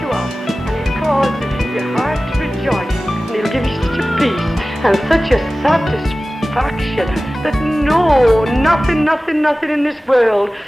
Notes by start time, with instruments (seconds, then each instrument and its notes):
Already playing: overdriven electric guitar B2 G3 B3 D4, clean electric guitar A4
0.12 fingered electric bass B1, clean electric guitar D5, crash, splash
0.31 ride
0.47 clean electric guitar E5, snare, ride
0.58 fingered electric bass E1
0.67 overdriven electric guitar B2 G3 B3 D4, clean electric guitar A4, kick, ride
0.86 fingered electric bass E2, clean electric guitar B4, kick, ride
0.95 fingered electric bass D2
1.04 clean electric guitar A4, ride
1.23 clean electric guitar C#5, snare, ride
1.33 snare
1.40 fingered electric bass C#2, overdriven electric guitar B2 G3 B3 D4, clean electric guitar D5, ride
1.51 kick
1.59 fingered electric bass B2, clean electric guitar B4, kick, ride
1.79 ride
1.96 clean electric guitar A4, snare, ride
2.05 fingered electric bass B1, snare
2.14 overdriven electric guitar B2 G3 B3 D4, clean electric guitar E5, kick, ride
2.32 fingered electric bass B1, clean electric guitar B4, kick, ride
2.43 fingered electric bass B1
2.52 clean electric guitar G4, ride
2.70 fingered electric bass B1, clean electric guitar B4, snare, ride
2.82 snare
2.89 fingered electric bass A1, overdriven electric guitar A2 E3 G3 C#4 E4, clean electric guitar F#4, kick, crash
3.07 fingered electric bass A1, clean electric guitar D6
3.28 ride
3.45 clean electric guitar E5, snare, ride
3.54 fingered electric bass G1, snare
3.64 overdriven electric guitar A2 E3 G3 C#4 E4, clean electric guitar A4, kick, ride
3.82 fingered electric bass F#2, clean electric guitar B4, kick, ride
3.91 fingered electric bass E2
4.01 clean electric guitar A4, ride
4.19 clean electric guitar C#5, snare, ride
4.37 fingered electric bass A1, clean electric guitar D5, ride
4.47 kick
4.57 fingered electric bass D2, overdriven electric guitar D3 A3 D4 F#4, clean electric guitar B4, kick, ride
4.76 ride
4.94 clean electric guitar A4, snare, ride
5.03 fingered electric bass D2, snare
5.12 clean electric guitar E5, kick, ride
5.30 fingered electric bass D2, overdriven electric guitar D3 A3 D4 F#4, clean electric guitar C#5, kick, ride
5.41 fingered electric bass D2
5.49 clean electric guitar A4, ride
5.68 fingered electric bass F#2, clean electric guitar C#5, high tom
5.87 fingered electric bass D3, clean electric guitar F#4, floor tom
6.04 clean electric guitar D2 A4, fingered electric bass D2, kick, closed hi-hat
6.23 snare, closed hi-hat
6.42 fingered electric bass C#2, clean electric guitar D3 C#4 D5, snare, closed hi-hat
6.61 clean electric guitar A3 A4, kick, open hi-hat
6.71 fingered electric bass A1
6.79 clean electric guitar C#4 A4, kick, closed hi-hat
6.98 fingered electric bass D2, clean electric guitar A2 A3 F#4, closed hi-hat
7.07 kick
7.16 clean electric guitar C#4 A4, snare, closed hi-hat
7.27 fingered electric bass C#2
7.35 clean electric guitar F#4 B4, open hi-hat
7.53 fingered electric bass D2, clean electric guitar D2 C#5, kick, closed hi-hat
7.72 closed hi-hat
7.82 kick
7.90 fingered electric bass C#2, clean electric guitar D3 C#4 A4, snare, closed hi-hat
8.09 clean electric guitar A3 B4, kick, open hi-hat
8.19 fingered electric bass A1, snare
8.27 clean electric guitar C#4 C#5, kick, closed hi-hat
8.46 fingered electric bass D2, clean electric guitar A2 A3 A4, closed hi-hat
8.56 kick
8.64 clean electric guitar C#4 D5, snare
8.75 fingered electric bass C#2
8.83 clean electric guitar D2 D3 A3 C#4 D5, fingered electric bass D2, kick, crash
8.87 clean electric guitar F#4